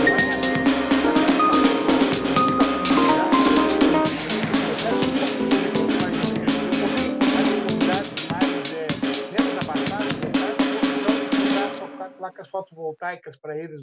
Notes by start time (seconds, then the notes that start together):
Already playing: C3 A#3 C4 D4 D#4 F4 G4 A#4
0.07 G4 A#6
0.18 C2 A#6, kick, closed hi-hat
0.31 closed hi-hat
0.43 C4, closed hi-hat
0.55 C2, kick
0.66 snare, closed hi-hat
0.91 C2, snare, closed hi-hat
1.04 D4 D#4 F4 A#4
1.15 G1 D#4, snare, closed hi-hat
1.28 F4, snare, closed hi-hat
1.39 D#6
1.52 C2 C4 D4 D#4 F4 A#4 D#6, snare, closed hi-hat
1.64 A#4, snare, closed hi-hat
1.88 C2 C4 D4 D#4 F4 A#4, snare, closed hi-hat
2.01 G4, snare, closed hi-hat
2.12 C2, kick, closed hi-hat
2.24 snare
2.36 C4 D#6, kick, closed hi-hat
2.48 C2, kick
2.60 snare, closed hi-hat
2.85 C2, closed hi-hat
2.90 snare, closed hi-hat
2.97 D4 D#4 F4 A#4 C6, snare, closed hi-hat
3.02 snare, closed hi-hat
3.08 G1 D#4 A#5, closed hi-hat
3.22 F4
3.32 C6, snare, closed hi-hat
3.39 snare, closed hi-hat
3.45 C2 D4 D#4 F4 G4 A#4 C6, snare, closed hi-hat
3.51 snare, closed hi-hat
3.56 D#4, snare, closed hi-hat
3.70 G4, closed hi-hat
3.81 C2 C4 D4 D#4 F4 A#4, snare, closed hi-hat
3.94 D#4
4.05 A1, kick, closed hi-hat, downlifter
4.19 closed hi-hat
4.30 A3, closed hi-hat
4.43 A1, kick
4.54 snare, closed hi-hat
4.78 A1, closed hi-hat
4.91 C4 D4 G4 B4
5.02 E2 C4, kick, closed hi-hat
5.15 D4, snare
5.27 closed hi-hat
5.39 A1 A3 C4 D4 G4 B4
5.51 G4, snare, closed hi-hat
5.75 A1 A3 C4 D4 G4 B4, kick, closed hi-hat
5.88 E4, snare
6.00 A1, kick, closed hi-hat
6.12 snare
6.23 A3, kick, closed hi-hat
6.36 A1, kick
6.47 snare, closed hi-hat
6.72 A1, snare, closed hi-hat
6.85 snare
6.96 E2 C4, closed hi-hat
7.09 D4
7.21 snare, closed hi-hat
7.27 snare, closed hi-hat
7.33 A1 A3, snare, closed hi-hat
7.38 snare, closed hi-hat
7.44 G4, snare, closed hi-hat
7.69 A1 A3, kick, closed hi-hat
7.81 E4, snare, closed hi-hat
7.93 kick, closed hi-hat
8.04 closed hi-hat
8.17 closed hi-hat
8.30 kick
8.41 snare, closed hi-hat
8.65 closed hi-hat
8.89 kick, closed hi-hat
9.02 snare
9.14 closed hi-hat
9.38 snare, closed hi-hat
9.61 kick, closed hi-hat
9.74 snare
9.86 kick, closed hi-hat
9.99 snare
10.10 kick, closed hi-hat
10.23 kick
10.34 snare, closed hi-hat
10.59 snare, closed hi-hat
10.71 snare
10.83 snare, closed hi-hat
10.96 snare
11.08 snare, closed hi-hat
11.32 snare, closed hi-hat
11.38 snare, closed hi-hat
11.44 snare, closed hi-hat
11.50 snare, closed hi-hat
11.55 closed hi-hat